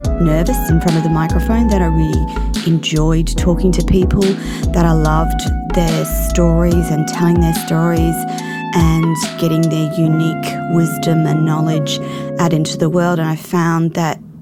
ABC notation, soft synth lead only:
X:1
M:4/4
L:1/16
Q:"Swing 16ths" 1/4=72
K:F#dor
V:1 name="Soft synth lead"
e2 g f g3 a6 z3 | z6 e f4 g e4 | f2 a g f4 a2 c' b e4 | ^e8 c6 z2 |]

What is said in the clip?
nervous in front of the microphone that I really enjoyed talking to people, that I loved their stories and telling their stories and getting their unique wisdom and knowledge out into the world. And I found that